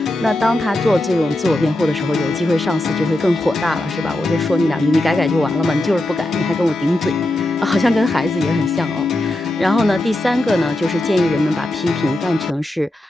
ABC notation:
X:1
M:4/4
L:1/8
Q:"Swing" 1/4=173
K:Emix
V:1 name="Steel-string acoustic guitar"
[B,,^D,A,B,F] [A,B,F] [D,A,B,F] [A,B,F] [B,,D,A,B,F] [A,B,F] [D,A,B,F] [A,B,F] | [E,,B,,E,G,DE] [E,G,DE] [E,G,DE] [E,G,DE] [E,,B,,E,G,DE] [E,G,DE] [E,G,DE] [E,G,DE] | [E,,B,,E,G,DE] [E,G,DE] [E,G,DE] [E,G,DE] [E,,B,,E,G,DE] [E,G,DE] [E,G,DE] [E,G,DE] | [A,,E,=G,CE] [G,CE] [E,G,CE] [G,CE] [A,,E,G,CE] [G,CE] [E,G,CE] [G,CE] |
[E,,B,,E,G,DE] [E,G,DE] [E,G,DE] [E,G,DE] [E,,B,,E,G,DE] [E,G,DE] [E,G,DE] [E,G,DE] | [A,,E,=G,CE] [G,CE] [E,G,CE] [G,CE] [A,,E,G,CE] [G,CE] [E,G,CE] [G,CE] | [A,,E,=G,CE] [G,CE] [E,G,CE] [G,CE] [A,,E,G,CE] [G,CE] [E,G,CE] [G,CE] | [E,,B,,E,G,DE] [E,G,DE] [E,G,DE] [E,G,DE] [E,,B,,E,G,DE] [E,G,DE] [E,G,DE] [E,G,DE] |
[E,,B,,E,G,DE] [E,G,DE] [E,G,DE] [E,G,DE] [E,,B,,E,G,DE] [E,G,DE] [E,G,DE] [E,G,DE] |]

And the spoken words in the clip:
那当他做这种自我辩护的时候，有机会上司就会更火大了，是吧？我就说你两句，你改改就完了嘛，你就是不改，你还跟我顶嘴，好像跟孩子也很像哦。然后呢，第三个呢，就是建议人们把批评干成是